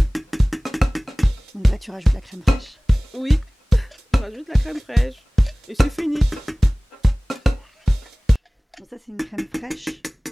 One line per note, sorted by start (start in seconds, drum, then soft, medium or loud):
0.39 kick medium
0.39 closed hi-hat medium
0.65 cross-stick medium
0.65 closed hi-hat medium
0.81 kick loud
0.81 cross-stick loud
0.81 closed hi-hat medium
1.08 cross-stick medium
1.22 kick medium
1.22 open hi-hat medium
1.48 closed hi-hat medium
1.65 kick loud
1.65 closed hi-hat medium
2.06 kick loud
2.06 closed hi-hat medium
2.32 closed hi-hat medium
2.47 kick loud
2.47 cross-stick loud
2.47 closed hi-hat medium
2.89 kick medium
2.89 open hi-hat medium
3.15 closed hi-hat soft
3.30 kick loud
3.30 closed hi-hat medium
3.71 kick loud
3.71 closed hi-hat medium
3.98 closed hi-hat medium
4.14 kick loud
4.14 cross-stick loud
4.14 closed hi-hat medium
4.54 kick medium
4.54 open hi-hat medium
4.80 closed hi-hat medium
4.97 kick loud
4.97 closed hi-hat medium
5.38 kick loud
5.38 open hi-hat medium
5.64 closed hi-hat medium
5.79 kick loud
5.79 cross-stick loud
5.79 closed hi-hat medium
6.21 kick medium
6.21 open hi-hat medium
6.47 closed hi-hat soft
6.62 kick loud
6.62 closed hi-hat medium
7.03 kick loud
7.03 closed hi-hat medium
7.30 cross-stick medium
7.30 closed hi-hat medium
7.46 kick loud
7.46 cross-stick loud
7.46 closed hi-hat medium
7.86 kick medium
7.86 open hi-hat medium
8.12 closed hi-hat medium
8.29 kick loud
8.29 closed hi-hat medium